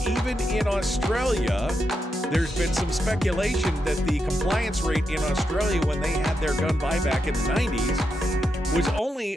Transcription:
Already playing: synth drone F#3 B3, ambient pad F#5
0.06 analog synth bass C#2, synth arpeggio sound F#4, cross-stick, closed hi-hat
0.17 synth arpeggio sound F#3, kick, clap, closed hi-hat
0.28 analog synth bass F#1, cross-stick, closed hi-hat
0.39 analog synth bass F#1, synth arpeggio sound F#4, open hi-hat
0.50 analog synth bass F#1, synth arpeggio sound F#3, closed hi-hat
0.61 kick, cross-stick, closed hi-hat
0.71 analog synth bass F#1, synth arpeggio sound F#4, closed hi-hat
0.82 analog synth bass F#1, synth arpeggio sound F#3, cross-stick, open hi-hat
0.93 analog synth bass F#1, closed hi-hat
1.04 synth arpeggio sound F#4, kick, clap, closed hi-hat
1.15 analog synth bass G#1, synth arpeggio sound F#3, cross-stick, open hi-hat
1.26 analog synth bass G#1, open hi-hat
1.37 analog synth bass G#1, synth arpeggio sound F#4, cross-stick, closed hi-hat
1.48 synth arpeggio sound F#3, kick, closed hi-hat
1.58 analog synth bass F#1, closed hi-hat
1.69 analog synth bass G#1, synth arpeggio sound F3, cross-stick, open hi-hat
1.80 analog synth bass G#1, synth arpeggio sound F#4, closed hi-hat
1.91 synth arpeggio sound F#3, cross-stick, clap, closed hi-hat
2.02 closed hi-hat
2.13 synth arpeggio sound F#3, open hi-hat
2.24 synth arpeggio sound C#4, cross-stick, closed hi-hat
2.34 synth drone F#3 F#4, synth arpeggio sound F#3, ambient pad C#4, kick, closed hi-hat, crash, impact
2.43 analog synth bass F#1, ambient pad F#4, cross-stick, closed hi-hat
2.56 analog synth bass F#1, synth arpeggio sound F#4, open hi-hat
2.67 analog synth bass F#1, synth arpeggio sound F#3, closed hi-hat
2.76 ambient pad F#5, kick, cross-stick, clap, closed hi-hat
2.89 analog synth bass F#1, synth arpeggio sound F#4, closed hi-hat
3.00 analog synth bass F#1, synth arpeggio sound F#3, ambient pad C#6, cross-stick, open hi-hat
3.11 analog synth bass F#2, closed hi-hat
3.21 synth arpeggio sound F#4, kick, closed hi-hat
3.32 analog synth bass F#1, synth arpeggio sound F#3, cross-stick, closed hi-hat
3.43 analog synth bass F#1, open hi-hat
3.54 analog synth bass C#2, synth arpeggio sound F#4, cross-stick, closed hi-hat
3.65 synth arpeggio sound F#3, kick, clap, closed hi-hat
3.76 analog synth bass F#1, closed hi-hat
3.87 analog synth bass F#1, synth arpeggio sound F#4, cross-stick, open hi-hat
3.98 analog synth bass F#1, synth arpeggio sound F#3, closed hi-hat
4.08 kick, cross-stick, closed hi-hat
4.19 analog synth bass F#1, synth arpeggio sound F#4, closed hi-hat
4.30 analog synth bass F#1, synth arpeggio sound F#3, open hi-hat
4.41 analog synth bass F#1, cross-stick, closed hi-hat
4.52 synth arpeggio sound F#4, kick, clap, closed hi-hat
4.63 analog synth bass G#1, synth arpeggio sound F#3, cross-stick, closed hi-hat
4.74 analog synth bass G#1, open hi-hat
4.84 analog synth bass G#1, synth arpeggio sound F#4, closed hi-hat
4.95 synth arpeggio sound F#3, kick, cross-stick, closed hi-hat
5.06 analog synth bass F#1, closed hi-hat
5.17 analog synth bass F#1, synth arpeggio sound F#4, cross-stick, open hi-hat
5.28 analog synth bass F#1, synth arpeggio sound F#3, closed hi-hat
5.39 kick, clap, closed hi-hat
5.50 analog synth bass A1, synth arpeggio sound F#4, cross-stick, closed hi-hat
5.61 analog synth bass A1, synth arpeggio sound F#3, open hi-hat
5.71 analog synth bass A1, cross-stick, closed hi-hat
5.82 synth arpeggio sound F#4, kick, closed hi-hat
5.93 analog synth bass F#1, synth arpeggio sound F#3, closed hi-hat
6.04 analog synth bass F#1, cross-stick, open hi-hat
6.15 analog synth bass F#1, synth arpeggio sound F#4, closed hi-hat
6.26 synth arpeggio sound F#3, kick, cross-stick, clap, closed hi-hat
6.37 analog synth bass F#1, closed hi-hat
6.48 analog synth bass F#1, synth arpeggio sound F#4, open hi-hat
6.58 analog synth bass F#2, synth arpeggio sound F#3, cross-stick, closed hi-hat
6.69 kick, closed hi-hat
6.80 analog synth bass F#1, synth arpeggio sound F#4, cross-stick, closed hi-hat
6.91 analog synth bass F#1, synth arpeggio sound F#3, open hi-hat
7.02 analog synth bass C#2, closed hi-hat
7.13 synth arpeggio sound F#4, kick, cross-stick, clap, closed hi-hat
7.24 analog synth bass F#1, synth arpeggio sound F#3, closed hi-hat
7.34 analog synth bass F#1, cross-stick, open hi-hat
7.45 analog synth bass F#1, synth arpeggio sound F#4, closed hi-hat
7.56 synth arpeggio sound F#3, kick, closed hi-hat
7.67 analog synth bass F#1, cross-stick, closed hi-hat
7.78 analog synth bass F#1, synth arpeggio sound F#4, open hi-hat
7.89 analog synth bass F#1, synth arpeggio sound F#3, cross-stick, closed hi-hat
8.00 kick, clap, closed hi-hat
8.11 analog synth bass G#1, synth arpeggio sound F#4, open hi-hat
8.21 analog synth bass G#1, synth arpeggio sound F#3, cross-stick, open hi-hat
8.32 analog synth bass G#1, closed hi-hat
8.43 synth arpeggio sound F#4, kick, cross-stick, closed hi-hat
8.54 analog synth bass F#1, synth arpeggio sound F#3, closed hi-hat
8.65 analog synth bass G#1, open hi-hat
8.76 analog synth bass G#1, synth arpeggio sound F#3, cross-stick, closed hi-hat
8.87 synth arpeggio sound G#3, kick, clap, closed hi-hat

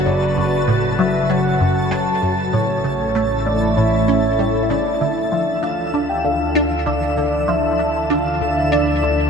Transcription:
Already playing: synth drone F#1, analog synth pad C#3 F#3 F#4 B4, synth texture A4 A5
0.06 synth arpeggio sound F#2, soft synth lead D5
0.37 synth arpeggio sound F#2
0.68 synth arpeggio sound A2
0.99 synth arpeggio sound F#3, soft synth lead E5
1.30 synth arpeggio sound F#3, soft synth lead F#5
1.60 synth arpeggio sound F#2
1.91 synth arpeggio sound F#3, soft synth lead A5
2.22 synth arpeggio sound F#2
2.53 synth drone A1, synth arpeggio sound A2, analog synth pad A3, soft synth lead C#5
2.84 synth arpeggio sound C#3
2.92 analog synth pad A4
3.15 synth arpeggio sound A3, analog synth pad E4
3.27 analog synth pad E5
3.46 synth arpeggio sound A3, soft synth lead D5
3.77 synth arpeggio sound A2, soft synth lead C#5
4.08 synth arpeggio sound C#4
4.39 synth arpeggio sound G3
4.63 soft synth lead E5
4.70 synth arpeggio sound C#3, soft synth lead D5
5.01 synth drone D2, synth arpeggio sound D3, synth texture E3 E6, analog synth pad D4, soft synth lead E5
5.32 synth arpeggio sound F3
5.42 analog synth pad D5
5.63 synth arpeggio sound D4, soft synth lead F5
5.94 synth arpeggio sound D4
6.09 soft synth lead G5
6.25 synth arpeggio sound D3, soft synth lead F5
6.55 synth arpeggio sound D4
6.86 synth arpeggio sound D3, soft synth lead D5
7.02 analog synth pad A5
7.17 synth arpeggio sound D3, soft synth lead D5
7.48 synth arpeggio sound F3, soft synth lead E5
7.79 synth arpeggio sound D4
8.10 synth arpeggio sound D4, soft synth lead F5
8.41 synth arpeggio sound D3
8.57 soft synth lead E5
8.72 synth arpeggio sound D4, soft synth lead D5
9.03 synth arpeggio sound D3

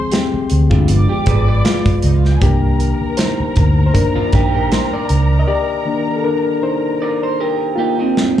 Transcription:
Already playing: reed electric piano F3 G#3 C4 G#4, string section C5 C6
0.12 reed electric piano C4 G4, snare, closed hi-hat
0.34 muted fingered electric bass stroke
0.50 fingered electric bass D2, closed hi-hat
0.70 reed electric piano G#3 F4, clean electric guitar D4 F4, kick
0.88 fingered electric bass G1, reed electric piano F3 G#3 B3, string section D5 D6, closed hi-hat
1.09 clean electric guitar G4
1.26 fingered electric bass G#1, clean electric guitar G#4 B4, kick, closed hi-hat
1.48 clean electric guitar B4 D5
1.65 reed electric piano G#3 F4, snare, closed hi-hat
1.86 kick, closed hi-hat
2.02 fingered electric bass C#2, string section D#4 D#5, closed hi-hat
2.15 string section F4 F5
2.25 string section G4 G5, snare
2.34 string section G#4 G#5
2.41 fingered electric bass C2, reed electric piano D#3 A#3 D4 G4, string section A#4 A#5, kick, closed hi-hat
2.80 closed hi-hat
3.01 muted fingered electric bass stroke
3.17 reed electric piano D#4 C5, snare, closed hi-hat
3.40 muted fingered electric bass stroke
3.56 fingered electric bass D2, kick, closed hi-hat
3.86 reed electric piano C5
3.93 reed electric piano D#3 A#3 D4 A#4, kick, closed hi-hat
4.16 clean electric guitar D4 F4, muted fingered electric bass stroke
4.33 fingered electric bass A#1, clean electric guitar D#4 G4, kick, closed hi-hat
4.54 clean electric guitar G4 A#4
4.72 clean electric guitar C5, snare, closed hi-hat
4.93 clean electric guitar A#4 D5
5.09 fingered electric bass C#2, closed hi-hat
5.39 reed electric piano D#5
5.48 reed electric piano G4 D5
5.85 reed electric piano D#3 A#3 D4
6.17 reed electric piano A4
6.24 reed electric piano D4 A#4
6.63 reed electric piano D#4 C5
7.02 clean electric guitar A#4 D5
7.23 clean electric guitar C5
7.40 clean electric guitar G4 A#4
7.76 reed electric piano A#3 F4, clean electric guitar D#4 G4
7.99 clean electric guitar C4 D#4
8.17 snare

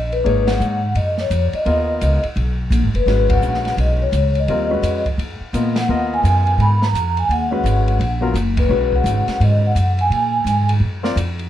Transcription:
Already playing: upright bass A#1
0.12 vibraphone B4, ride
0.24 upright bass G#1, grand piano A#3 D#4 G#4 C#5, ride
0.47 vibraphone F#5, snare, ride
0.60 upright bass G#2, hi-hat pedal
0.95 upright bass F#2, vibraphone D#5, ride
1.18 vibraphone C#5, snare
1.30 upright bass F2, hi-hat pedal, ride
1.47 vibraphone D5
1.53 vibraphone D#5, muted upright bass stroke, ride
1.65 upright bass D#2, grand piano B3 F4 A#4 D#5, ride
2.01 upright bass C#2, hi-hat pedal, ride
2.23 muted upright bass stroke, ride
2.36 upright bass B1, ride
2.70 upright bass A#1, hi-hat pedal, ride
2.83 upright bass G#1
2.94 upright bass F#1, vibraphone B4, ride
3.06 upright bass G#1, grand piano G#3 C#4 F#4 B4, snare, ride
3.30 vibraphone F#5, kick, ride
3.41 upright bass A#1, hi-hat pedal
3.54 snare
3.65 snare, ride
3.77 upright bass B1, vibraphone D#5, ride
4.02 vibraphone C#5
4.12 upright bass C#2, hi-hat pedal, ride
4.35 ride
4.39 vibraphone D#5
4.48 upright bass D#2, grand piano G3 C4 F4 A#4, ride
4.70 grand piano G#3 C#4 F#4 B4
4.82 upright bass F2, hi-hat pedal, ride
5.06 kick, ride
5.17 upright bass F#2, ride
5.40 muted upright bass stroke
5.53 upright bass A#2, grand piano B3 F4 A#4 D#5, hi-hat pedal, ride
5.76 vibraphone F#5, snare, ride
5.89 upright bass D#2, grand piano B3 F4 A#4 D#5
6.14 vibraphone G#5
6.23 upright bass F#2, hi-hat pedal, ride
6.47 ride
6.58 upright bass G#2, vibraphone B5, ride
6.82 vibraphone A#5, snare
6.93 upright bass F2, hi-hat pedal, ride
7.17 vibraphone G#5, ride
7.29 upright bass D#2, vibraphone F#5, ride
7.51 grand piano G#3 C#4 F#4 B4
7.64 upright bass G#1, hi-hat pedal, ride
7.88 ride
8.00 upright bass A#1, ride
8.21 grand piano F#3 B3 F4 A#4
8.34 upright bass F#1, hi-hat pedal, ride
8.57 vibraphone B4, kick, ride
8.69 upright bass B1, grand piano G#3 C#4 F#4 B4
8.93 vibraphone F#5, kick
9.04 upright bass G#1, hi-hat pedal, ride
9.27 muted upright bass stroke, snare, ride
9.40 upright bass G#2, vibraphone D#5, ride
9.66 vibraphone F#5
9.75 upright bass F#2, hi-hat pedal, ride
9.99 vibraphone G#5, ride
10.10 upright bass A#2, ride
10.44 upright bass G#2, hi-hat pedal, ride
10.69 ride
10.80 upright bass F#2
11.03 grand piano C4 F4 A#4 D5, snare
11.16 upright bass F2, hi-hat pedal, ride
11.39 ride

